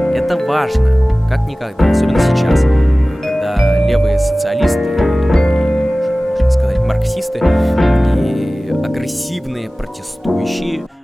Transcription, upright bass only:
0.00 0.19 D2 medium
0.75 1.06 C2 medium
1.10 1.41 A1 medium
1.80 2.12 D2 medium
2.16 2.47 B1 medium
2.51 3.01 C2 medium
3.56 3.88 A#1 medium
3.92 4.23 G1 medium
4.62 4.94 D#2 medium
4.98 5.30 C#2 medium
5.34 5.84 D2 medium
6.40 6.71 C2 medium
6.75 7.06 A1 medium
7.45 7.77 D2 medium
7.80 8.12 B1 medium

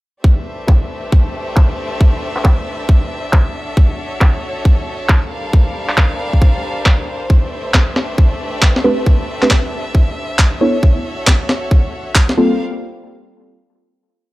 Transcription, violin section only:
0.24 3.52 A3 medium
0.24 5.27 D4 medium
0.24 3.52 G4 medium
0.24 3.52 B4 medium
0.24 3.52 C5 medium
0.24 5.27 E5 medium
3.55 5.30 F#4 medium
3.55 7.26 A4 medium
3.55 5.30 C#5 medium
5.31 7.28 G3 medium
5.31 7.28 D4 medium
5.31 7.28 A#4 medium
5.31 10.57 C5 medium
5.31 7.28 F5 medium
7.30 10.58 A3 medium
7.30 12.55 D4 medium
7.30 10.58 G4 medium
7.30 10.58 B4 medium
7.30 12.33 E5 medium
10.61 12.36 F#4 medium
10.61 12.57 A4 medium
10.61 12.36 C#5 medium
12.37 12.59 G3 medium
12.37 12.59 A#4 medium
12.37 12.59 C5 medium
12.37 12.59 F5 medium

